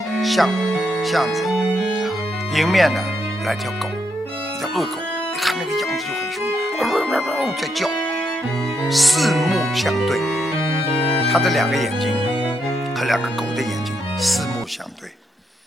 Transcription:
0.05 0.41 A3 medium
0.05 0.42 F#4 medium
0.05 1.44 C#5 medium
0.05 0.41 D#5 medium
0.40 0.76 F#3 medium
0.40 0.57 G#4 medium
0.40 0.75 E5 medium
0.57 2.16 A4 medium
0.74 1.46 E3 medium
0.74 1.08 F#5 medium
1.09 1.45 G#5 medium
1.44 1.81 F#3 medium
1.44 2.13 F#5 medium
1.44 1.62 A5 medium
1.61 1.78 F#5 medium
1.79 2.14 G#3 medium
1.79 2.13 G#5 medium
2.13 3.89 G#2 medium
2.13 2.31 G#4 medium
2.13 3.89 D#5 medium
2.13 3.88 C6 medium
2.32 2.39 F#4 medium
2.49 2.69 E4 medium
2.68 2.85 D#4 medium
2.85 2.92 C4 medium
3.03 3.20 C#4 medium
3.20 3.38 D#4 medium
3.38 3.45 E4 medium
3.56 3.93 F#4 medium
3.92 4.11 G#4 medium
4.10 4.27 A4 medium
4.27 4.64 C#4 medium
4.27 4.48 E5 medium
4.27 4.65 E6 medium
4.46 4.63 G#5 medium
4.63 4.98 D#4 medium
4.63 4.71 A5 medium
4.63 5.01 F#6 medium
4.81 5.66 B5 medium
4.98 5.34 E4 medium
4.98 5.18 G#6 medium
5.17 5.35 E6 medium
5.33 5.67 F#4 medium
5.33 5.51 D#6 medium
5.51 5.67 C#6 medium
5.68 5.85 G#4 medium
5.68 6.36 C6 medium
5.68 6.02 C6 medium
5.86 6.02 E4 medium
6.03 6.37 F#4 medium
6.03 6.37 D#6 medium
6.37 6.73 G#4 medium
6.37 6.56 G#5 medium
6.37 7.73 C6 medium
6.55 6.71 F#5 medium
6.72 7.08 D#4 medium
6.72 6.90 G#5 medium
6.89 7.05 A5 medium
7.06 7.23 C4 medium
7.06 7.42 G#5 medium
7.24 7.59 C#4 medium
7.40 7.74 F#5 medium
7.58 7.76 D#4 medium
7.75 8.43 E4 loud
7.75 7.93 E5 medium
7.75 8.42 C#6 medium
7.91 8.10 F#5 medium
8.09 8.26 G#5 medium
8.26 8.33 A5 medium
8.42 8.76 B2 medium
8.42 8.50 B3 medium
8.42 8.79 G#4 medium
8.42 9.79 B5 medium
8.61 8.78 D#4 medium
8.78 9.12 C#3 medium
8.78 8.85 E4 medium
8.78 9.11 A#4 loud
8.96 9.81 F#4 medium
9.12 9.49 D#3 medium
9.12 9.46 B4 medium
9.47 9.83 B2 medium
9.47 9.81 C#5 medium
9.82 10.16 G2 medium
9.82 10.50 G4 medium
9.82 9.89 D#5 loud
9.82 10.53 A#5 medium
10.00 10.16 B4 medium
10.17 10.53 E3 medium
10.17 10.54 C#5 loud
10.51 10.85 D#3 medium
10.51 10.58 D#4 medium
10.51 10.88 D#5 loud
10.51 11.92 G5 loud
10.69 10.86 C#4 medium
10.86 11.22 C#3 medium
10.86 11.03 D#4 medium
10.86 11.21 A#4 loud
11.03 11.22 E4 medium
11.21 11.57 B2 medium
11.21 11.57 D#4 medium
11.21 11.29 G4 medium
11.39 11.73 G#4 medium
11.56 11.90 A#2 medium
11.56 11.90 C#4 medium
11.74 11.81 A#4 medium
11.90 12.27 G#2 medium
11.90 12.10 B3 medium
11.90 12.60 B4 loud
11.90 12.28 G#5 medium
12.08 12.27 C#4 medium
12.26 12.61 B2 medium
12.26 12.43 D#4 medium
12.26 12.60 F#5 medium
12.44 12.51 E4 medium
12.61 12.98 C#3 medium
12.61 13.27 F4 medium
12.61 12.94 G#4 medium
12.61 12.98 F5 medium
12.96 13.33 B2 medium
12.96 13.33 A#4 medium
12.96 14.01 G#5 medium
13.31 13.67 A#2 medium
13.31 14.01 D#4 medium
13.31 13.68 B4 medium
13.66 13.99 G#2 medium
13.66 14.00 C#5 medium
14.00 14.36 F#2 medium
14.00 14.64 C#4 medium
14.00 14.20 D#5 medium
14.00 14.36 A#5 medium
14.18 14.37 B4 medium
14.34 14.64 A#2 medium
14.34 14.64 C#5 medium
14.34 14.64 F#5 medium

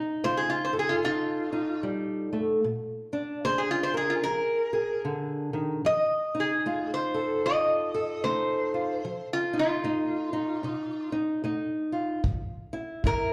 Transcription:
0.00 0.17 F3 medium
0.00 1.03 D#4 medium
0.24 0.97 A3 medium
0.24 3.45 F4 medium
0.24 0.40 C5 medium
0.37 0.49 G#4 medium
0.50 0.71 F4 medium
0.65 0.73 C5 medium
0.73 2.64 A4 medium
0.79 0.94 G#4 medium
0.89 1.01 F4 medium
1.04 1.78 C3 medium
1.04 1.51 D#4 medium
1.04 1.82 F4 medium
1.52 2.60 D#4 medium
1.83 2.32 G3 medium
2.33 2.64 A3 medium
2.64 3.38 A#2 medium
3.13 5.81 D4 medium
3.45 4.18 A#3 medium
3.45 4.24 G#4 medium
3.45 3.60 C5 loud
3.58 3.69 G#4 medium
3.71 3.92 F4 medium
3.83 3.93 C5 medium
3.94 4.13 G#4 medium
3.94 5.81 A#4 medium
4.10 4.22 F4 medium
4.24 4.98 F3 medium
4.24 4.72 G#4 medium
4.24 5.01 A#4 medium
4.73 5.81 G#4 medium
5.05 5.53 D3 medium
5.53 5.84 D#3 medium
5.85 6.58 F3 medium
5.85 6.37 D#5 medium
6.35 8.24 D#4 medium
6.40 6.90 G#4 medium
6.66 7.39 A3 medium
6.66 7.46 F4 medium
6.94 7.44 C5 medium
7.14 7.93 A4 medium
7.46 8.18 C3 medium
7.46 8.73 F4 medium
7.46 8.23 D#5 loud
7.94 12.26 A4 medium
8.24 8.98 A3 medium
8.24 9.01 D#4 medium
8.24 9.27 C5 medium
8.74 9.01 F4 medium
9.05 9.78 F3 medium
9.33 9.58 F4 medium
9.53 9.83 D#4 medium
9.59 11.15 F4 medium
9.84 10.58 A3 medium
9.84 10.32 D#4 medium
10.33 10.63 D#4 medium
10.63 11.37 C3 medium
10.63 11.11 D#4 medium
11.12 11.43 D#4 medium
11.44 12.18 A3 medium
11.44 12.21 D#4 medium
11.92 12.21 F4 medium
12.24 12.98 C3 medium
12.24 kick medium
12.73 13.05 E4 medium
13.04 13.33 G3 medium
13.04 13.33 E4 medium
13.04 13.32 A#4 loud
13.04 kick medium

